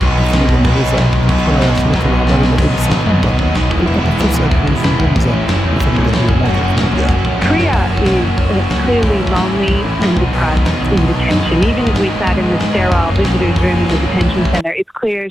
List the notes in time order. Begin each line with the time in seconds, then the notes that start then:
0.00 B1 B2 F#3 B3 D#4, kick, crash
0.15 B1, crash
0.32 B1, snare, crash
0.49 kick, crash
0.64 B1 B2 F#3 B3 D#4, kick, crash
0.80 B1, crash
0.96 B1, snare, crash
1.12 kick, crash
1.27 B1 B2 F#3 B3 D#4, kick, crash
1.45 B1, crash
1.61 B1, snare, crash
1.77 kick, crash
1.92 B1 B2 F#3 B3, kick, snare
1.96 D#4
2.09 B1
2.25 B1, snare
2.43 snare
2.57 B1 B2 D#3 F#3 B3 D#4, kick, crash
2.74 B1 B2 D#3 F#3 B3 D#4
2.90 G#1 B2 D#3 F#3 B3 D#4, snare, crash
3.06 F#2 B2 D#3 F#3 B3 D#4
3.22 B1 B2 D#3 F#3 B3 D#4, kick, crash
3.38 D#2 B2 D#3 F#3 B3 D#4, kick
3.54 B1 B2 D#3 F#3 B3 D#4, snare, crash
3.70 E1 E3 G#3 B3 E4, kick
3.86 E1 E3 G#3 B3 E4, crash
4.02 E1 E3 G#3 B3 E4
4.18 C#2 E3 G#3 B3 E4, snare, crash
4.34 B1 E3 G#3 B3 E4
4.50 E1 E3 G#3 B3 E4, kick, crash
4.66 G#1 E3 G#3 B3 E4, kick
4.83 E1 E3 G#3 B3 E4, snare, crash
4.99 E1 E3 G#3 B3 E4, kick
5.15 A1 A2 E3 A3 C#4 E4, kick, crash
5.31 A1 A2 E3 A3 C#4 E4
5.47 F#1 A2 E3 A3 C#4 E4, snare, crash
5.63 E2 A2 E3 A3 C#4 E4
5.79 A1 A2 E3 A3 C#4 E4, kick, crash
5.95 C#2 A2 E3 A3 C#4 E4, kick
6.12 A1 A2 E3 A3 C#4 E4, snare, crash
6.28 F#1 F#3 A#3 C#4 F#4, kick
6.44 F#1 F#3 A#3 C#4 F#4, crash
6.60 F#1 F#3 A#3 C#4 F#4
6.76 E1 F#3 A#3 C#4 F#4, snare, crash
6.92 C#2 F#3 A#3 C#4 F#4
7.08 F#1 F#3 A#3 C#4 F#4, kick, crash
7.25 A#1 F#3 A#3 C#4 F#4, kick
7.40 F#1 F#3 A#3 C#4 F#4, snare, crash
7.56 F#1 F#3 A#3 C#4 F#4, snare
7.72 F#1 F#3 A#3 C#4 F#4, kick, open hi-hat
7.89 F#1 F#3 A#3 C#4 F#4
7.97 kick
8.05 B1 F#3 A#3 C#4 F#4, snare, open hi-hat
8.21 F#1 F#3 A#3 C#4 F#4
8.37 F#1 F#3 A#3 C#4 F#4, kick, open hi-hat
8.53 F#1 F#3 A#3 C#4 F#4
8.69 C#2 F#3 A#3 C#4 F#4, snare, open hi-hat
8.86 F#1 F#3 A#3 C#4 F#4
9.02 A1 A2 E3 A3 C#4 E4, kick, open hi-hat
9.18 A1 A2 E3 A3 C#4 E4
9.27 kick
9.35 A1 A2 E3 A3 C#4 E4, snare, open hi-hat
9.51 A2 E3 A3 C#4 E4
9.67 A1 A2 E3 A3 C#4 E4, kick, open hi-hat
9.83 A1 A2 E3 A3 C#4 E4
9.99 A2 E3 A3 C#4 E4, snare, open hi-hat
10.16 B1 B2 D#3 F#3 B3 D#4, kick
10.32 B1 B2 D#3 F#3 B3 D#4, open hi-hat
10.48 B1 B2 D#3 F#3 B3 D#4
10.57 kick
10.65 E2 B2 D#3 F#3 B3 D#4, snare, open hi-hat
10.80 B1 B2 D#3 F#3 B3 D#4
10.97 B1 B2 D#3 F#3 B3 D#4, kick, open hi-hat
11.13 B1 B2 D#3 F#3 B3 D#4
11.29 F#2 B2 D#3 F#3 B3 D#4, snare, open hi-hat
11.45 B1 B2 D#3 F#3 B3 D#4
11.61 G#1 G#2 D#3 G#3 B3 D#4, kick, open hi-hat
11.78 G#1 G#2 D#3 G#3 B3 D#4
11.87 kick
11.94 G#1 G#2 D#3 G#3 B3 D#4, snare, open hi-hat
12.09 G#2 D#3 G#3 B3 D#4
12.26 G#1 G#2 D#3 G#3 B3 D#4, kick, open hi-hat
12.43 G#1 G#2 D#3 G#3 B3 D#4
12.58 G#2 D#3 G#3 B3 D#4, snare, open hi-hat
12.74 F1 G#2 D#3 G#3 B3 D#4
12.90 F#1 F#2 C#3 F#3 A#3 C#4, kick, open hi-hat
13.07 F#1 F#2 C#3 F#3 A#3 C#4
13.16 kick
13.23 B1 F#2 C#3 F#3 A#3 C#4, snare, open hi-hat
13.39 F#1 F#2 C#3 F#3 A#3 C#4
13.56 F#1 F#2 C#3 F#3 A#3 C#4, kick, open hi-hat
13.72 F#1 F#2 C#3 F#3 A#3 C#4
13.88 C#2 F#2 C#3 F#3 A#3 C#4, snare, open hi-hat
14.04 G#1 F#2 C#3 F#3 A#3 C#4
14.21 A1 A2 E3 A3 C#4 E4, kick, open hi-hat
14.36 A1 A2 E3 A3 C#4 E4
14.45 kick
14.52 A1 A2 E3 A3 C#4 E4, snare, open hi-hat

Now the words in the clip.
Bikenel ameeleza makala ya shirika la habari la ABC kwamba alipata fursa ya kuzungumza na familia hiyo moja kwa moja. Priya is uh, clearly lonely and depressed in detention. Even as we sat in the sterile visitors room in the detention center, it's clear